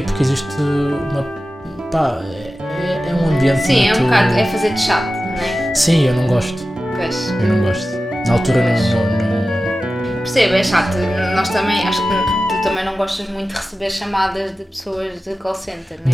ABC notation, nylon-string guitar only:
X:1
M:6/8
L:1/16
Q:3/8=59
K:Clyd
V:1 name="Nylon-string guitar"
G,,2 D2 E2 D2 E2 D2 | [K:D] D, F D F, F D F, F D F, F D | A,, G C G, G C D, F D F, F D | B,, F D F, F D B, F D F, F D |
F,, ^A E ^A, A E B,, B, D B, F, D | [K:Dmix] F,, A D A, A D F, A D A, A D |]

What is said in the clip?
Porque existe uma. Pá, é, é um ambiente. Sim, é muito... um bocado. É fazer de chato, não é? Sim, eu não gosto. Pois. Eu não gosto. Na altura não, não, não. Percebo, é chato. Nós também, acho que tu também não gostas muito de receber chamadas de pessoas de call center, não é?